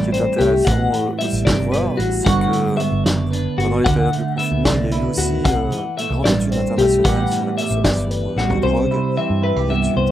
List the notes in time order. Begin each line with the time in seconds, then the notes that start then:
Already playing: A1 G2 E3 A3 C4 E4 D5
0.12 C4 C5, closed hi-hat
0.38 C2 A3 G4, closed hi-hat
0.65 A1 A2 F#5, kick, closed hi-hat
0.93 E3, closed hi-hat
1.19 G3 E5, closed hi-hat
1.33 A1
1.45 G1 C3 D5, kick, snare, closed hi-hat
1.72 B2 B4, closed hi-hat
1.97 A1 A2 F#4, closed hi-hat
2.25 G1 G2 D3 B3 D4 F#4 F#5, kick, closed hi-hat
2.53 D3, closed hi-hat
2.77 B3 E5, closed hi-hat
2.92 G1
3.04 F#1 D5, snare, closed hi-hat
3.31 D4 B4, closed hi-hat
3.58 G1 B3 F#4, closed hi-hat
3.84 D2 D3 F#5, kick, closed hi-hat
4.12 A3, closed hi-hat
4.38 B3 E5, closed hi-hat
4.52 D2
4.65 C2 A2 D5, kick, snare, closed hi-hat
4.91 E4 B4, closed hi-hat
5.18 D2 B3 F#4, closed hi-hat
5.44 C2 C3 F#5, kick, closed hi-hat
5.72 E3, closed hi-hat
5.98 A3 E5, closed hi-hat
6.10 C2
6.24 A1 G2 D5, snare, closed hi-hat
6.51 C4 C5, closed hi-hat
6.78 B1 A3 G4, closed hi-hat
7.04 A1 A2 E3 G3 B3 G4 F#5, kick, closed hi-hat
7.31 E3, closed hi-hat
7.58 G3 E5, closed hi-hat
7.71 A1
7.84 G1 E2 D5, kick, snare, closed hi-hat
8.11 B4, closed hi-hat
8.36 A1 G3 F#4, snare
8.50 floor tom
8.63 C2 C3 C5
8.91 E4
9.17 E3 C4 E5
9.30 G2
9.42 E4 B4
9.56 C2 G4
9.70 G2 B3 E5
9.96 C2 C5